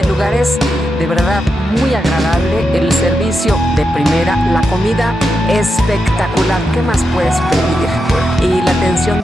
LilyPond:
<<
  \new Staff \with { instrumentName = "Soft synth lead" } { \time 4/4 \key e \mixolydian \tempo 4 = 104 b'2. r4 | cis''4. e''8 gis''4 gis''4 | a''2 b''4 r4 | r8 fis''8 e''4 e''8. gis''8. fis''8 | }
  \new Staff \with { instrumentName = "Distorted electric guitar" } { \clef bass \time 4/4 \key e \mixolydian <d a d'>2~ <d a d'>8 <d a d'>8 <d a d'>4 | <e, b, e>2~ <e, b, e>8 <e, b, e>8 <e, b, e>4 | <a, e a>2~ <a, e a>8 <a, e a>8 <a, e a>4 | <e, b, e>2~ <e, b, e>8 <e, b, e>8 <e, b, e>4 | }
  \new Staff \with { instrumentName = "Fingered electric bass" } { \clef bass \time 4/4 \key e \mixolydian d,8 d,8 d,4 d,8 d,8 d,8 d,8 | e,,8 d,8 e,,4 e,,4 e,,8 gis,,8 | a,,8 a,,8 a,,4 a,,8 a,,8 a,,8 dis,8 | e,,8 d,8 e,,4 e,,4 e,,8 e,,8 | }
  \new DrumStaff \with { instrumentName = "Drums" } \drummode { \time 4/4 <cymc bd>4 <cymc sn>4 <cymc bd>8 bd8 sn8 sn16 sn16 | <cymc bd>4 <cymc sn>4 <cymc bd>8 bd8 <cymc sn>4 | <cymc bd>4 <cymc sn>4 <cymc bd>8 bd8 <cymc sn>16 sn8. | <cymc bd>4 <cymc sn>4 <cymc bd>8 bd8 <cymc sn>4 | }
>>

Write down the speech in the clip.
El lugar es de verdad muy agradable. El servicio de primera. La comida espectacular. ¿Qué más puedes pedir? Y la atención